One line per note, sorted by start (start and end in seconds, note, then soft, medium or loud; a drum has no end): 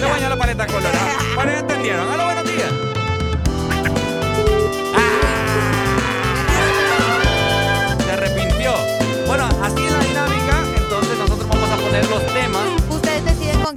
0.00 0.12 C2 medium
0.00 0.14 A2 medium
0.00 1.39 C4 medium
0.00 1.40 D4 medium
0.00 1.40 F4 medium
0.00 1.41 A4 medium
0.00 0.40 B4 medium
0.18 0.37 A1 medium
0.18 closed hi-hat medium
0.43 0.62 C2 medium
0.43 kick medium
0.43 closed hi-hat medium
0.68 0.88 D2 medium
0.68 1.41 A4 medium
0.68 closed hi-hat medium
0.81 closed hi-hat soft
0.93 1.03 A2 medium
0.93 snare loud
0.93 closed hi-hat medium
1.19 1.29 A1 medium
1.19 closed hi-hat medium
1.32 1.41 G1 medium
1.43 2.16 A2 medium
1.43 3.41 C4 medium
1.43 3.42 D4 medium
1.43 3.42 F4 medium
1.43 1.51 B4 medium
1.51 3.45 C5 medium
1.70 2.21 G4 medium
2.19 2.91 A4 loud
2.45 snare medium
2.57 snare medium
2.70 high tom medium
2.82 high tom medium
2.95 3.31 A4 medium
2.95 mid tom medium
3.08 mid tom medium
3.20 floor tom medium
3.33 floor tom medium
3.45 3.74 E1 loud
3.45 4.17 E3 medium
3.45 5.20 E3 medium
3.45 5.18 B3 medium
3.45 5.18 D4 medium
3.45 5.20 D4 medium
3.45 5.19 E4 medium
3.45 9.47 G4 medium
3.45 5.19 G4 medium
3.45 kick loud
3.45 crash medium
3.45 shaker medium
3.58 closed hi-hat medium
3.58 shaker medium
3.71 3.78 G4 medium
3.71 closed hi-hat medium
3.71 shaker soft
3.83 4.03 G1 loud
3.83 closed hi-hat medium
3.83 shaker soft
3.96 4.20 B4 loud
3.96 snare loud
3.96 shaker medium
4.08 closed hi-hat medium
4.08 shaker soft
4.22 4.40 G1 medium
4.22 4.48 A4 medium
4.22 closed hi-hat medium
4.34 closed hi-hat medium
4.34 shaker medium
4.46 4.66 E1 medium
4.46 5.19 G4 medium
4.46 kick medium
4.46 closed hi-hat medium
4.46 shaker medium
4.59 closed hi-hat soft
4.59 shaker medium
4.72 closed hi-hat medium
4.84 closed hi-hat medium
4.84 shaker soft
4.97 5.07 E2 loud
4.97 snare loud
4.97 shaker medium
5.10 closed hi-hat medium
5.10 shaker soft
5.21 5.32 A1 medium
5.21 5.94 A2 medium
5.21 9.47 A3 medium
5.21 6.45 C4 medium
5.21 7.22 C4 medium
5.21 6.45 E4 medium
5.21 6.46 G4 medium
5.21 6.46 A4 medium
5.21 kick loud
5.21 closed hi-hat medium
5.21 shaker soft
5.35 5.44 G1 medium
5.35 closed hi-hat soft
5.35 shaker medium
5.47 5.76 A1 loud
5.47 closed hi-hat medium
5.47 shaker medium
5.60 closed hi-hat medium
5.60 shaker medium
5.73 5.99 G4 medium
5.73 closed hi-hat medium
5.73 shaker soft
5.85 6.04 C2 medium
5.85 closed hi-hat medium
5.85 shaker soft
5.98 6.22 B4 loud
5.98 snare loud
5.98 shaker medium
6.10 closed hi-hat medium
6.10 shaker soft
6.23 6.42 C2 medium
6.23 6.30 A4 loud
6.23 closed hi-hat medium
6.36 closed hi-hat medium
6.36 shaker medium
6.47 6.67 A1 medium
6.47 7.21 C4 soft
6.47 7.22 E4 soft
6.47 7.24 G4 soft
6.47 7.20 G4 medium
6.47 7.23 A4 medium
6.47 kick medium
6.47 closed hi-hat medium
6.47 shaker medium
6.61 closed hi-hat soft
6.61 shaker medium
6.74 closed hi-hat medium
6.86 closed hi-hat medium
6.86 shaker medium
6.99 7.08 A2 loud
6.99 snare loud
6.99 shaker medium
7.11 closed hi-hat medium
7.11 shaker soft
7.22 7.33 A1 medium
7.22 7.96 A2 medium
7.22 8.96 C4 medium
7.22 8.97 E4 medium
7.22 8.97 F4 medium
7.22 8.97 A4 medium
7.22 9.49 E5 medium
7.22 kick loud
7.22 closed hi-hat medium
7.22 shaker soft
7.37 7.46 G1 medium
7.37 closed hi-hat soft
7.37 shaker soft
7.49 7.78 A1 loud
7.49 closed hi-hat medium
7.49 shaker medium
7.61 closed hi-hat medium
7.61 shaker medium
7.74 closed hi-hat medium
7.74 shaker soft
7.87 8.06 C2 medium
7.87 closed hi-hat medium
7.87 shaker soft
7.99 8.35 D5 loud
7.99 snare loud
7.99 shaker medium
8.12 closed hi-hat medium
8.12 shaker soft
8.25 8.44 C2 medium
8.25 closed hi-hat medium
8.37 8.51 E5 loud
8.37 closed hi-hat medium
8.37 shaker medium
8.50 8.69 A1 loud
8.50 9.03 E5 loud
8.50 kick medium
8.50 closed hi-hat medium
8.50 shaker medium
8.62 closed hi-hat soft
8.62 shaker medium
8.76 closed hi-hat medium
8.88 closed hi-hat medium
8.88 shaker medium
9.00 9.09 A2 loud
9.00 9.48 C4 soft
9.00 9.51 E4 soft
9.00 9.50 F4 soft
9.00 9.51 G4 medium
9.00 9.36 C5 medium
9.00 snare loud
9.00 shaker medium
9.13 closed hi-hat medium
9.13 shaker soft
9.25 9.35 E2 medium
9.25 closed hi-hat medium
9.25 shaker medium
9.38 9.48 C2 medium
9.38 closed hi-hat soft
9.38 shaker soft
9.50 9.79 D2 loud
9.50 10.22 D3 medium
9.50 11.50 D3 medium
9.50 11.48 C4 medium
9.50 11.51 C4 medium
9.50 11.48 D4 medium
9.50 11.49 F4 medium
9.50 11.51 F4 medium
9.50 11.49 A4 medium
9.50 kick loud
9.50 closed hi-hat medium
9.50 shaker medium
9.63 closed hi-hat medium
9.63 shaker medium
9.76 10.02 A4 medium
9.76 closed hi-hat medium
9.76 shaker soft
9.89 10.08 E2 loud
9.89 closed hi-hat medium
9.89 shaker soft
10.01 10.25 C5 loud
10.01 snare loud
10.01 tambourine medium
10.01 shaker medium
10.13 closed hi-hat medium
10.13 shaker soft
10.26 10.45 E2 medium
10.26 10.95 A4 medium
10.26 closed hi-hat medium
10.39 closed hi-hat medium
10.39 shaker medium
10.52 10.71 D2 medium
10.52 kick medium
10.52 closed hi-hat medium
10.52 shaker medium
10.64 closed hi-hat soft
10.64 shaker medium
10.77 kick loud
10.77 closed hi-hat medium
10.90 closed hi-hat medium
10.90 shaker medium
10.95 11.24 G4 medium
11.02 11.11 D3 loud
11.02 snare loud
11.02 tambourine medium
11.02 shaker medium
11.15 closed hi-hat medium
11.15 shaker soft
11.27 11.37 G2 medium
11.27 kick loud
11.27 open hi-hat medium
11.27 shaker soft
11.39 11.49 G1 medium
11.39 closed hi-hat soft
11.39 shaker medium
11.51 11.71 A1 loud
11.51 12.24 A2 medium
11.51 13.65 A3 medium
11.51 13.49 C4 medium
11.51 13.50 F4 medium
11.51 13.52 F4 medium
11.51 13.65 G4 medium
11.51 13.50 G4 medium
11.51 13.50 A4 medium
11.51 kick loud
11.51 crash loud
11.51 shaker medium
11.55 11.77 A4 medium
11.65 closed hi-hat medium
11.65 shaker medium
11.78 12.03 C5 loud
11.78 closed hi-hat medium
11.90 12.00 A1 loud
11.90 shaker soft
12.03 12.27 C5 loud
12.03 snare loud
12.03 closed hi-hat medium
12.03 tambourine medium
12.03 shaker medium
12.15 12.25 F1 medium
12.15 shaker soft
12.28 12.75 A4 medium
12.28 closed hi-hat medium
12.41 12.50 A1 medium
12.41 shaker medium
12.53 closed hi-hat medium
12.53 shaker medium
12.66 shaker medium
12.78 12.97 C2 medium
12.78 kick loud
12.78 closed hi-hat medium
12.78 shaker soft
12.91 closed hi-hat medium
12.91 shaker medium
13.03 snare loud
13.03 closed hi-hat medium
13.03 tambourine medium
13.03 shaker medium
13.17 13.26 A1 medium
13.17 shaker soft
13.29 13.38 F1 medium
13.29 kick loud
13.29 open hi-hat medium
13.29 shaker soft
13.41 13.51 G1 medium
13.41 shaker medium
13.53 13.65 A1 loud
13.53 13.65 A2 medium
13.53 13.65 B3 medium
13.53 13.65 D4 medium
13.53 13.65 G4 medium
13.53 13.65 A4 medium
13.53 13.65 B4 medium
13.53 kick loud
13.53 closed hi-hat medium
13.53 shaker medium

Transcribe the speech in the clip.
Te baña la paleta. ¿ah? Bueno, ya entendieron. Hola, buenos días. ¡Ah! Qué raro Se arrepintió. Bueno, así es la dinámica. Entonces nosotros vamos a poner los temas. Ustedes deciden con